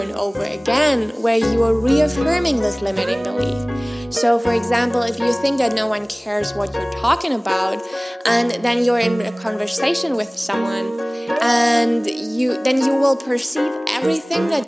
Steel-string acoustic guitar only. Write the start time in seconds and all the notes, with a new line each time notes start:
Already playing: G#3
1.88 F#3
2.21 G#3
2.96 B3
4.14 A#3
8.28 F3
9.02 F#3
10.53 A#3
11.27 D#4
14.02 F#3
14.35 G#3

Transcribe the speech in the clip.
and over again where you are reaffirming this limiting belief. So for example if you think that no one cares what you're talking about and then you're in a conversation with someone and you then you will perceive everything that